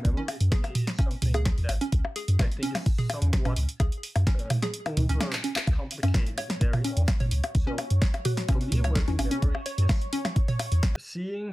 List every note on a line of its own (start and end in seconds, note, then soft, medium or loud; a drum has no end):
0.05 0.14 C#2 loud
0.05 kick loud
0.05 closed hi-hat medium
0.17 0.22 C#4 medium
0.28 open hi-hat medium
0.28 percussion blips soft
0.40 0.49 F#2 loud
0.40 closed hi-hat soft
0.52 0.55 G#4 medium
0.52 kick loud
0.52 snare medium
0.52 closed hi-hat medium
0.64 closed hi-hat soft
0.64 percussion blips soft
0.75 mid tom medium
0.75 open hi-hat loud
0.87 snare medium
0.87 closed hi-hat soft
0.99 1.04 C#4 medium
0.99 kick loud
0.99 closed hi-hat medium
0.99 percussion blips soft
1.11 open hi-hat soft
1.22 1.53 C#2 loud
1.22 mid tom medium
1.22 open hi-hat medium
1.34 1.37 G#4 medium
1.34 closed hi-hat soft
1.34 percussion blips soft
1.45 kick loud
1.45 snare medium
1.45 closed hi-hat medium
1.58 1.66 E2 loud
1.58 open hi-hat soft
1.69 1.78 G#1 medium
1.69 open hi-hat medium
1.69 percussion blips soft
1.81 1.86 C#4 medium
1.81 closed hi-hat soft
1.92 2.02 C#2 loud
1.92 kick loud
1.92 closed hi-hat medium
2.05 percussion blips soft
2.16 2.19 G#4 medium
2.16 open hi-hat medium
2.28 2.37 F#2 loud
2.28 closed hi-hat soft
2.39 kick loud
2.39 snare medium
2.39 closed hi-hat medium
2.39 percussion blips soft
2.52 closed hi-hat soft
2.63 2.68 C#4 medium
2.63 open hi-hat medium
2.75 snare medium
2.75 closed hi-hat soft
2.75 percussion blips soft
2.86 kick loud
2.86 closed hi-hat medium
2.98 3.01 G#4 medium
2.98 mid tom medium
2.98 open hi-hat soft
3.10 open hi-hat medium
3.10 percussion blips soft
3.22 3.30 E2 medium
3.22 closed hi-hat soft
3.33 kick loud
3.33 snare medium
3.33 closed hi-hat medium
3.45 3.54 G#1 loud
3.45 3.50 C#4 medium
3.45 mid tom medium
3.45 open hi-hat soft
3.45 percussion blips soft
3.56 3.66 C#2 medium
3.56 open hi-hat medium
3.69 closed hi-hat soft
3.80 3.89 C#2 loud
3.80 3.83 G#4 medium
3.80 kick loud
3.80 closed hi-hat medium
3.80 percussion blips soft
3.92 closed hi-hat soft
4.03 open hi-hat medium
4.16 4.24 F#2 loud
4.16 closed hi-hat soft
4.16 percussion blips soft
4.27 4.32 C#4 medium
4.27 kick loud
4.27 snare medium
4.27 closed hi-hat medium
4.39 closed hi-hat soft
4.50 mid tom medium
4.50 open hi-hat loud
4.50 percussion blips soft
4.62 4.65 G#4 medium
4.62 snare medium
4.62 closed hi-hat soft
4.74 closed hi-hat medium
4.86 open hi-hat soft
4.86 percussion blips soft
4.97 5.06 C#2 medium
4.97 mid tom medium
4.97 open hi-hat medium
5.09 5.18 C#2 loud
5.09 5.14 C#4 loud
5.09 closed hi-hat soft
5.21 5.28 C#4 medium
5.21 snare loud
5.21 closed hi-hat medium
5.21 percussion blips soft
5.33 clap medium
5.33 open hi-hat soft
5.44 5.52 C#4 medium
5.44 open hi-hat medium
5.56 clap loud
5.56 closed hi-hat soft
5.56 percussion blips soft
5.67 5.77 C#2 loud
5.67 10.96 C#5 medium
5.67 kick loud
5.67 closed hi-hat medium
5.67 percussion blips soft
5.91 open hi-hat medium
6.03 6.12 F#2 loud
6.03 6.08 C#4 medium
6.03 closed hi-hat soft
6.03 percussion blips soft
6.14 kick loud
6.14 snare loud
6.14 closed hi-hat medium
6.26 closed hi-hat soft
6.38 6.43 C#5 medium
6.38 open hi-hat medium
6.38 percussion blips soft
6.50 snare medium
6.50 closed hi-hat soft
6.61 kick loud
6.61 closed hi-hat medium
6.73 mid tom medium
6.73 open hi-hat soft
6.73 percussion blips soft
6.84 6.90 C#4 medium
6.84 open hi-hat medium
6.97 7.05 E2 medium
6.97 closed hi-hat soft
7.08 kick loud
7.08 snare loud
7.08 closed hi-hat medium
7.08 percussion blips soft
7.20 7.29 G#1 loud
7.20 7.25 C#5 medium
7.20 mid tom medium
7.20 open hi-hat soft
7.31 7.41 C#2 medium
7.31 open hi-hat medium
7.44 closed hi-hat soft
7.44 percussion blips soft
7.55 7.64 C#2 loud
7.55 kick loud
7.55 closed hi-hat medium
7.67 7.72 C#4 medium
7.78 open hi-hat loud
7.78 percussion blips soft
7.90 7.99 F#2 loud
7.90 closed hi-hat soft
8.02 8.07 C#5 medium
8.02 kick loud
8.02 snare loud
8.02 closed hi-hat medium
8.14 closed hi-hat soft
8.14 percussion blips soft
8.25 8.72 F#4 loud
8.25 mid tom medium
8.25 open hi-hat loud
8.37 snare medium
8.37 closed hi-hat soft
8.48 8.54 C#4 medium
8.48 kick loud
8.48 closed hi-hat medium
8.48 percussion blips soft
8.61 open hi-hat soft
8.72 9.03 C#2 loud
8.72 mid tom loud
8.72 open hi-hat loud
8.84 8.89 C#5 medium
8.84 closed hi-hat soft
8.84 percussion blips soft
8.95 kick loud
8.95 snare loud
8.95 closed hi-hat medium
9.08 9.16 E2 loud
9.08 9.15 C#4 medium
9.08 open hi-hat soft
9.19 9.28 G#1 medium
9.19 9.27 C#4 medium
9.19 open hi-hat loud
9.19 percussion blips soft
9.31 9.36 C#4 medium
9.31 closed hi-hat soft
9.42 9.52 C#2 loud
9.42 kick loud
9.42 closed hi-hat soft
9.55 percussion blips soft
9.66 9.71 C#5 medium
9.66 open hi-hat loud
9.78 9.87 F#2 loud
9.78 closed hi-hat soft
9.89 kick loud
9.89 snare medium
9.89 closed hi-hat medium
9.89 percussion blips soft
10.02 closed hi-hat soft
10.13 10.18 C#4 medium
10.13 open hi-hat loud
10.25 snare medium
10.25 closed hi-hat soft
10.25 percussion blips soft
10.36 kick loud
10.36 closed hi-hat medium
10.48 10.53 C#5 medium
10.48 mid tom medium
10.48 open hi-hat soft
10.59 open hi-hat loud
10.59 percussion blips soft
10.72 10.80 E2 medium
10.72 closed hi-hat soft
10.83 kick loud
10.83 snare loud
10.83 closed hi-hat medium